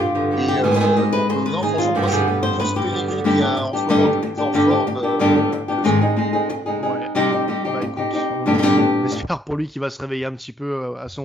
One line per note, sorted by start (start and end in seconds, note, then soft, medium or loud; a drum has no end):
0.00 0.63 G2 medium
0.00 0.63 G3 medium
0.00 0.48 F4 medium
0.15 0.62 D3 medium
0.15 0.30 D3 soft
0.15 0.30 G3 soft
0.15 0.31 B3 soft
0.15 0.31 G4 medium
0.31 0.64 D3 medium
0.31 0.64 G3 soft
0.31 0.64 B3 medium
0.31 0.65 G4 medium
0.48 0.64 G4 loud
0.63 1.92 G#2 medium
0.63 0.79 G#2 medium
0.63 0.66 D#3 medium
0.63 0.70 D#3 soft
0.63 0.67 G#3 medium
0.63 0.70 G#3 soft
0.63 0.67 C4 medium
0.63 0.70 C4 soft
0.63 0.67 D#4 medium
0.63 0.71 D#4 soft
0.63 0.74 G#4 medium
0.63 0.67 G#4 medium
0.68 0.74 D#3 medium
0.68 0.75 G#3 medium
0.68 0.75 C4 medium
0.68 0.71 G#4 medium
0.72 0.79 D#3 medium
0.72 0.79 G#3 medium
0.72 0.75 D#4 medium
0.72 0.75 G#4 medium
0.72 0.86 B4 loud
0.76 0.96 G#2 medium
0.76 0.80 C4 medium
0.76 0.80 D#4 medium
0.76 0.80 G#4 medium
0.80 0.96 D#3 medium
0.80 0.96 G#3 medium
0.80 0.96 C4 medium
0.80 0.96 D#4 medium
0.80 0.95 G#4 medium
0.86 0.96 G#4 loud
0.96 1.93 G#3 medium
0.96 1.28 G#3 soft
0.96 1.29 C4 soft
0.96 1.29 D#4 soft
0.96 1.12 G4 medium
0.96 1.29 G#4 medium
1.13 1.29 B4 loud
1.29 1.45 C5 loud
1.29 muted nylon-string guitar stroke medium
1.45 1.93 D#3 medium
1.45 1.62 B4 loud
1.62 1.78 G#3 soft
1.62 1.78 C4 medium
1.62 1.78 D#4 medium
1.62 1.79 G#4 medium
1.62 1.77 G#4 medium
1.78 1.95 G#3 soft
1.78 1.95 C4 soft
1.78 1.94 D#4 soft
1.78 1.95 F4 loud
1.78 1.94 G#4 medium
1.94 2.10 G2 medium
1.94 2.75 G2 medium
1.94 1.97 B2 medium
1.94 2.01 B2 medium
1.94 1.98 D3 medium
1.94 1.98 G3 medium
1.94 1.98 B3 medium
1.94 2.11 G4 medium
1.98 2.01 D3 soft
1.98 2.02 G3 medium
1.98 2.02 B3 soft
1.98 2.02 G4 soft
2.02 2.05 B2 medium
2.02 2.06 D3 medium
2.02 2.06 G3 medium
2.02 2.06 B3 medium
2.02 2.07 G4 medium
2.07 2.10 B2 medium
2.07 2.11 D3 medium
2.07 2.11 G3 medium
2.07 2.11 B3 medium
2.07 2.11 G4 medium
2.11 2.27 G2 medium
2.11 2.27 B2 medium
2.11 2.27 D3 medium
2.11 2.27 G3 medium
2.11 2.27 B3 medium
2.11 2.26 G4 medium
2.11 2.27 G#4 loud
2.27 2.59 D3 soft
2.27 2.59 G3 soft
2.27 3.23 B3 medium
2.27 2.60 B3 soft
2.27 2.59 G4 medium
2.27 2.42 B4 loud
2.43 2.59 C5 loud
2.60 2.76 B4 loud
2.60 muted nylon-string guitar stroke medium
2.76 3.23 G2 medium
2.76 2.92 G4 loud
2.92 3.08 D3 soft
2.92 3.08 G3 medium
2.92 3.08 B3 medium
2.92 3.07 G4 medium
3.08 3.25 D3 soft
3.08 3.25 G3 soft
3.08 3.24 B3 soft
3.08 3.24 G4 soft
3.24 3.40 G2 medium
3.24 3.40 D3 medium
3.24 3.41 G3 medium
3.24 3.41 B3 loud
3.24 3.41 D4 medium
3.24 3.40 G4 loud
3.41 3.56 G3 medium
3.41 3.56 B3 medium
3.41 3.56 D4 medium
3.41 3.57 G4 medium
3.57 muted nylon-string guitar stroke medium
3.73 3.89 G3 soft
3.73 3.89 B3 medium
3.73 3.89 D4 medium
3.73 3.89 G4 medium
3.89 4.05 G2 loud
3.89 4.05 D3 loud
3.89 4.05 G3 loud
3.89 4.05 B3 loud
3.89 4.05 D4 loud
3.89 4.04 G4 loud
4.06 4.22 G3 soft
4.06 4.22 B3 medium
4.06 4.22 D4 medium
4.06 4.21 G4 medium
4.22 muted nylon-string guitar stroke medium
4.37 4.53 G3 soft
4.37 4.54 B3 medium
4.37 4.54 D4 medium
4.37 4.53 G4 medium
4.54 4.70 G2 loud
4.54 4.70 D3 medium
4.54 4.70 G3 medium
4.54 4.70 B3 medium
4.54 4.70 D4 loud
4.54 4.69 G4 loud
4.70 4.86 G3 medium
4.70 4.86 B3 medium
4.70 4.86 D4 medium
4.70 4.86 G4 medium
4.87 muted nylon-string guitar stroke medium
5.03 5.19 G3 soft
5.03 5.20 B3 medium
5.03 5.19 D4 medium
5.03 5.19 G4 medium
5.19 5.35 G2 medium
5.19 5.35 D3 loud
5.19 5.36 G3 medium
5.19 5.36 B3 loud
5.19 5.36 D4 loud
5.19 5.35 G4 loud
5.36 5.52 G3 medium
5.36 5.52 B3 medium
5.36 5.52 D4 soft
5.36 5.52 G4 medium
5.52 muted nylon-string guitar stroke medium
5.68 5.84 G3 soft
5.68 5.85 B3 medium
5.68 5.84 D4 medium
5.68 5.84 G4 medium
5.84 6.00 G#2 medium
5.84 6.00 D#3 medium
5.84 6.00 G#3 medium
5.84 6.00 C4 medium
5.84 6.01 D#4 loud
5.84 6.00 G#4 loud
6.01 6.15 G#3 soft
6.01 6.16 C4 medium
6.01 6.17 D#4 medium
6.01 6.17 G#4 medium
6.16 6.32 G#3 medium
6.16 6.33 C4 medium
6.16 6.32 D#4 medium
6.16 6.32 G#4 medium
6.33 6.49 G#3 medium
6.33 6.49 C4 medium
6.33 6.49 D#4 medium
6.33 6.49 G#4 medium
6.49 muted nylon-string guitar stroke medium
6.66 6.83 G#3 soft
6.66 6.82 C4 medium
6.66 6.82 D#4 medium
6.66 6.82 G#4 medium
6.83 7.15 G#3 soft
6.83 7.15 C4 soft
6.83 7.15 D#4 medium
6.83 7.14 G#4 medium
7.15 7.31 C3 medium
7.15 7.31 G3 loud
7.15 7.31 C4 loud
7.15 7.31 D#4 loud
7.15 7.31 G4 loud
7.32 7.47 C4 medium
7.32 7.48 D#4 medium
7.32 7.47 G4 medium
7.48 7.63 G3 medium
7.48 7.64 C4 medium
7.48 7.64 D#4 medium
7.48 7.64 G4 medium
7.65 7.81 C4 medium
7.65 7.80 D#4 medium
7.65 7.80 G4 medium
7.82 muted nylon-string guitar stroke medium
7.97 8.13 C4 soft
7.97 8.13 D#4 medium
7.97 8.12 G4 medium
8.14 8.46 C4 medium
8.14 8.46 D#4 medium
8.14 8.45 G4 medium
8.46 8.61 G2 medium
8.46 8.52 D3 medium
8.46 8.53 G3 medium
8.46 8.53 B3 loud
8.46 8.54 D4 loud
8.46 8.53 G4 medium
8.53 8.57 D3 medium
8.53 8.57 G3 medium
8.53 8.58 B3 medium
8.53 8.58 D4 medium
8.53 8.58 G4 medium
8.58 8.61 D3 medium
8.58 8.62 G3 medium
8.58 8.62 B3 medium
8.58 8.62 D4 medium
8.58 8.63 G4 medium
8.63 8.78 G2 loud
8.63 8.78 D3 medium
8.63 8.78 G3 loud
8.63 8.78 B3 loud
8.63 8.78 D4 loud
8.63 8.77 G4 loud
8.78 9.11 G3 medium
8.78 9.11 B3 medium
8.78 9.11 D4 medium
8.78 9.10 G4 medium
9.12 muted nylon-string guitar stroke medium